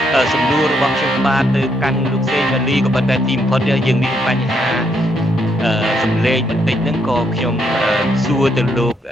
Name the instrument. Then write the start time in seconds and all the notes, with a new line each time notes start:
distorted electric guitar
Already playing: D#3 A#3 D#4
0.17 C3 G3
0.28 D#3 A#3 D#4
0.50 C3 G3 C4
0.94 C3 G3 C4
1.17 C3 G3
1.40 C3 G3
1.62 C3 G3
1.84 C3 G3
2.06 C3 G3
2.28 C3 G3 C4
2.49 C3 G3
2.72 C3 G3
2.94 C3 G3
3.16 C3 G3
3.38 C3 G3
3.60 C3 G3
3.82 C3 G3
4.03 C3 G3 C4
4.26 C3 G3
4.49 A2 E3 C4
4.71 A2 E3
4.94 A2 E3
5.16 A2 E3
5.38 A2 E3
5.59 A2 E3
5.81 A2 E3 C4
6.04 A2 E3
6.27 A2 E3
6.49 A2 E3
6.72 A2 E3
6.94 A2 E3
7.16 A2 E3
7.38 A2 E3
7.59 A2 E3 C4
7.80 C3 G3 C4
8.02 C3 G3
8.25 C3 G3
8.46 C3 G3
8.68 C3 G3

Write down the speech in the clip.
សំណួររបស់ខ្ញុំបាទទៅកាន់លោកសេងវ៉ាន់លីក៏ប៉ុន្តែទីបំផុតយើងមានបញ្ហាសំឡេងបន្តិចហ្នឹងក៏ខ្ញុំសួរទៅលោក